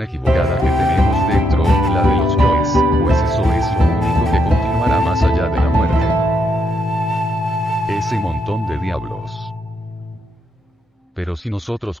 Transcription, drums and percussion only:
0.27 bombo low medium
0.62 bombo low soft
0.98 bombo low medium
1.33 bombo low medium
1.50 bombo low medium
1.68 bombo low medium
2.03 bombo low medium
2.38 bombo low medium
2.74 bombo low medium
2.92 bombo low soft
3.09 bombo low medium
3.45 bombo low medium
3.79 bombo low medium
4.15 bombo low soft
4.32 bombo low medium
4.50 bombo low medium
4.87 bombo low soft
5.21 bombo low medium
5.58 bombo rim soft
5.58 bombo low soft
5.75 bombo low medium
5.92 bombo low medium

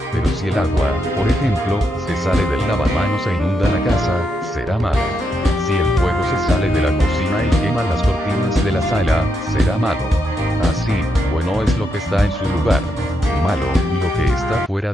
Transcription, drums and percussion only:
0.00 tambourine medium
0.12 closed hi-hat soft
0.25 kick loud
0.25 snare medium
0.25 clap medium
0.25 tambourine medium
0.38 snare soft
0.38 closed hi-hat soft
0.51 closed hi-hat medium
0.51 tambourine medium
0.64 closed hi-hat soft
0.77 kick loud
0.77 closed hi-hat medium
0.77 tambourine soft
1.03 closed hi-hat medium
1.03 tambourine soft
1.17 closed hi-hat soft
1.29 kick loud
1.29 snare loud
1.29 clap medium
1.29 tambourine medium
1.42 closed hi-hat soft
1.55 closed hi-hat medium
1.55 tambourine soft
1.69 closed hi-hat soft
1.81 kick loud
1.81 closed hi-hat medium
1.94 closed hi-hat soft
2.07 closed hi-hat medium
2.07 tambourine medium
2.21 closed hi-hat soft
2.33 kick loud
2.33 snare loud
2.33 clap medium
2.33 tambourine medium
2.59 closed hi-hat medium
2.59 tambourine medium
2.73 closed hi-hat soft
2.85 kick loud
2.85 snare loud
2.85 crash medium
3.63 kick loud
3.63 snare medium
3.89 kick loud
3.89 snare loud
3.89 crash medium
4.42 snare medium
4.67 mid tom medium
4.80 floor tom medium
4.93 kick loud
4.93 crash medium
4.93 tambourine soft
5.19 closed hi-hat medium
5.19 tambourine soft
5.32 closed hi-hat soft
5.45 kick loud
5.45 snare loud
5.45 clap loud
5.45 tambourine medium
5.71 closed hi-hat medium
5.71 tambourine soft
5.85 closed hi-hat medium
5.96 kick loud
5.96 closed hi-hat medium
5.96 tambourine soft
6.22 closed hi-hat medium
6.22 tambourine medium
6.36 closed hi-hat soft
6.48 kick loud
6.48 snare loud
6.48 clap medium
6.48 tambourine loud
6.74 closed hi-hat medium
6.74 tambourine medium
6.87 closed hi-hat medium
7.00 kick loud
7.00 closed hi-hat medium
7.00 tambourine soft
7.13 closed hi-hat soft
7.26 closed hi-hat medium
7.39 closed hi-hat soft
7.52 kick loud
7.52 snare loud
7.52 clap loud
7.52 tambourine medium
7.78 closed hi-hat medium
7.78 tambourine medium
7.91 closed hi-hat medium
8.03 kick loud
8.03 closed hi-hat medium
8.30 closed hi-hat medium
8.30 tambourine medium
8.43 closed hi-hat soft
8.56 kick loud
8.56 snare loud
8.56 clap medium
8.56 tambourine loud
8.69 snare soft
8.69 closed hi-hat soft
8.81 closed hi-hat medium
8.81 tambourine medium
8.95 closed hi-hat medium
9.08 kick loud
9.08 closed hi-hat medium
9.08 tambourine soft
9.21 closed hi-hat soft
9.34 closed hi-hat medium
9.34 tambourine soft
9.47 closed hi-hat soft
9.59 kick loud
9.59 snare loud
9.59 clap loud
9.59 tambourine medium
9.72 closed hi-hat soft
9.85 closed hi-hat medium
9.85 tambourine medium
9.99 closed hi-hat medium
10.11 kick loud
10.11 closed hi-hat medium
10.11 tambourine soft
10.25 closed hi-hat soft
10.37 closed hi-hat medium
10.37 tambourine medium
10.50 closed hi-hat soft
10.63 kick loud
10.63 snare loud
10.63 clap medium
10.63 tambourine loud
10.75 snare soft
10.75 closed hi-hat soft
10.89 closed hi-hat medium
10.89 tambourine medium
11.02 closed hi-hat medium
11.15 kick loud
11.15 closed hi-hat medium
11.15 tambourine medium
11.41 closed hi-hat medium
11.41 tambourine soft
11.54 closed hi-hat soft
11.67 kick loud
11.67 snare loud
11.67 clap medium
11.67 tambourine medium
11.93 open hi-hat medium
11.93 tambourine medium
12.06 closed hi-hat medium
12.18 kick loud
12.18 closed hi-hat medium
12.18 tambourine soft
12.44 closed hi-hat medium
12.44 tambourine medium
12.57 closed hi-hat medium
12.70 kick loud
12.70 snare loud
12.70 clap medium
12.70 tambourine medium
12.84 snare soft
12.84 closed hi-hat soft
12.96 open hi-hat medium
12.96 tambourine medium
13.09 closed hi-hat medium
13.22 kick loud
13.22 closed hi-hat medium
13.22 tambourine soft
13.36 closed hi-hat soft
13.48 closed hi-hat medium
13.48 tambourine soft
13.62 closed hi-hat soft
13.74 kick loud
13.74 snare loud
13.74 clap loud
13.74 tambourine medium
14.01 closed hi-hat medium
14.01 tambourine medium
14.15 closed hi-hat medium
14.26 kick loud
14.26 closed hi-hat medium
14.26 tambourine soft
14.41 closed hi-hat soft
14.52 closed hi-hat medium
14.52 tambourine medium

